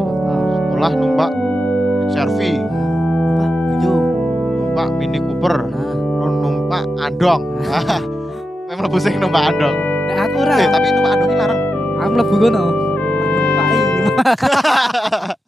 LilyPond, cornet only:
\new Staff \with { instrumentName = "Cornet" } { \time 6/8 \key g \major \tempo 4. = 43 fis''2. | g''4. e''4. | d''4 r8 d''4 r8 | b'4. g''4 e''8 |
d''4. c''4. | }